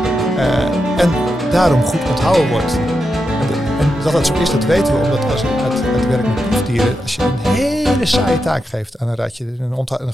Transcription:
<<
  \new Staff \with { instrumentName = "Cavaquinho" } { \time 4/4 \key g \major \tempo 4 = 111 <d' a' b' d''>16 <a' b' d''>16 r16 <a' b' d''>8 <a' b' d''>16 <d' a' b' d''>16 <a' b' d''>16 <d' a' b' d''>16 <a' b' d''>16 r16 <a' b' d''>8 <a' b' d''>16 <d' a' b' d''>16 <a' b' d''>16 | <g' a' cis'' e''>16 <a' cis'' e''>16 r16 <a' cis'' e''>8 <a' cis'' e''>16 <g' a' cis'' e''>16 <a' cis'' e''>16 <g' a' cis'' e''>16 <a' cis'' e''>16 r16 <a' cis'' e''>8 <a' cis'' e''>16 <g' a' cis'' e''>16 <a' cis'' e''>16 | <d' c'' d'' fis''>16 <c'' d'' fis''>16 r16 <c'' d'' fis''>8 <c'' d'' fis''>16 <d' c'' d'' fis''>16 <c'' d'' fis''>16 <d' c'' d'' fis''>16 <c'' d'' fis''>16 r16 <c'' d'' fis''>8 <c'' d'' fis''>16 <d' c'' d'' fis''>16 <c'' d'' fis''>16 | <g' b' d''>16 r16 <g' b' d''>16 r8 <g' b' d''>16 r16 <g' b' d''>16 r8 <g' b' d''>16 r16 <g' b' d''>16 <g' b' d''>16 r8 | }
  \new Staff \with { instrumentName = "Nylon-string guitar" } { \time 4/4 \key g \major << { <fis a d'>16 <fis a d'>8. <fis a d'>4 <fis a d'>16 r16 <fis a d'>16 <fis a d'>8. <fis a d'>16 r16 | <g cis' e'>16 <g cis' e'>8. <g cis' e'>8. r16 <g cis' e'>16 r16 <g cis' e'>16 <g cis' e'>8. <g cis' e'>16 r16 | <a c' fis'>16 <a c' fis'>8. <a c' fis'>8. r16 <a c' fis'>8 <a c' fis'>16 <a fis'>8. <a c' fis'>16 r16 | <g b d'>16 r16 <g b d'>16 r8 <g b d'>16 r16 <g b d'>16 r8 <g b d'>16 r16 <g b d'>16 <g b d'>16 r8 | } \\ { b,4 fis,4 b,4 fis,4 | a,4 e4 a,4 e4 | d4 a,4 d4 a,4 | r1 | } >> }
  \new Staff \with { instrumentName = "Trombone" } { \time 4/4 \key g \major fis'8. d'8. d'16 e'16 fis'8 d'4 c'8 | cis'8. b8. a8 cis'4 r8 e16 fis16~ | fis8. d'8. c'16 a16 c'8. b8. a16 g16 | b16 r16 b16 r8 b16 r16 b16 r8 b16 r16 b16 b16 r8 | }
  \new Staff \with { instrumentName = "Nylon-string guitar" } { \clef bass \time 4/4 \key g \major b,16 fis8. b,16 fis8. b,4 b,4 | a,16 e8. a,16 e8. a,4 cis4 | d16 a,8. d16 a,8. d4 d4 | g,16 r16 g,16 r8 g,16 r16 g,16 r8 g,16 r16 g,16 g,16 r8 | }
  \new DrumStaff \with { instrumentName = "Drums" } \drummode { \time 4/4 <bd cymr ss>16 ss16 cymr16 <bd cymr ss>16 <bd cymr>16 ss16 cymr16 <bd cymr ss>16 <bd cymr>16 ss16 <cymr ss>16 <bd cymr>16 <bd cymr ss>8 cymr16 <bd cymr ss>16 | <bd cymr ss>16 ss16 cymr16 <bd cymr ss>16 <bd cymr>16 ss16 cymr16 <bd cymr ss>16 <bd cymr>16 ss16 <cymr ss>16 <bd cymr>16 <bd cymr ss>8 cymr16 <bd cymr ss>16 | <bd cymr ss>16 ss16 cymr16 <bd cymr ss>16 <bd cymr>16 ss16 cymr16 <bd cymr ss>16 <bd cymr>16 ss16 <cymr ss>16 <bd cymr>16 <bd cymr ss>8 cymr16 <bd cymr ss>16 | <bd sn>8 <bd sn>8 r16 <bd sn>8 <bd sn>16 r8 <bd sn>8 <bd sn>16 <bd sn>8. | }
>>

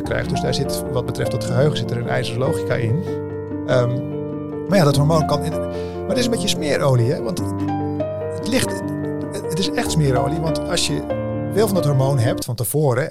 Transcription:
\new Staff \with { instrumentName = "Felt piano" } { \time 4/4 \key g \minor \tempo 4 = 97 << { r8 f''8 d''4 c''2 | bes'4 a'4 d''4. r8 | r8 f''8 d''4 c''2 | r8 g''8 ees''4 <d'' bes'' a'''>2 |
r8 f''8 d''4 c''4 d''4 | } \\ { \tuplet 3/2 { d,8 f8 a'8 f'8 a'8 f'8 a,8 f8 a'8 f'8 a'8 f'8 } | \tuplet 3/2 { g,8 d8 a'8 d'8 a'8 d'8 g8 d8 a'8 d'8 a'8 d'8 } | \tuplet 3/2 { f,8 f8 a'8 f'8 a'8 f'8 c8 f8 a'8 f'8 a'8 f'8 } | \tuplet 3/2 { g,8 d8 a'8 d'8 bes'8 d'8 g8 d8 a'8 d'8 bes'8 d'8 } |
\tuplet 3/2 { d,8 d8 f'8 d'8 f'8 d'8 a,8 d8 f'8 d'8 f'8 d'8 } | } >> }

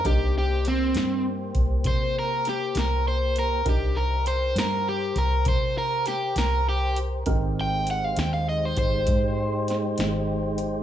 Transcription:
<<
  \new Staff \with { instrumentName = "Overdriven electric guitar" } { \time 12/8 \key c \minor \tempo 4. = 66 g'8 g'8 c'4 r4 c''8 bes'8 g'8 bes'8 c''8 bes'8 | g'8 bes'8 c''8 bes'8 g'8 bes'8 c''8 bes'8 g'8 bes'8 g'8 r8 | r8 g''8 fis''16 f''16 g''16 f''16 ees''16 c''16 c''2 r4. | }
  \new Staff \with { instrumentName = "Tonewheel organ" } { \time 12/8 \key c \minor <bes g' c''>1. | <g' bes' c''>1. | <aes ees' g' c''>1. | }
  \new Staff \with { instrumentName = "Upright piano" } { \time 12/8 \key c \minor <d' ees' g' bes'>1. | <d' ees' g' bes'>1. | <c' ees' g' bes'>1. | }
  \new Staff \with { instrumentName = "Fingered electric bass" } { \clef bass \time 12/8 \key c \minor c,4. g,4 c,8 c4. c,4. | c,4. g,4 c,8 c4. c,4. | aes,,4. ees,4 aes,,8 aes,4. aes,,4. | }
  \new DrumStaff \with { instrumentName = "Drums" } \drummode { \time 12/8 <hh bd>4 hh8 <hh sn>4 <hh bd>8 <hh bd>4 <hh sn>8 <hh sn>4 hh8 | <hh bd>4 hh8 <hh sn>4 hh8 <hh bd>4 <hh sn>8 <hh sn>4 hh8 | <hh bd>4 hh8 <hh sn>4 <hh bd>8 <hh bd>4 <hh sn>8 <hh sn>4 hh8 | }
>>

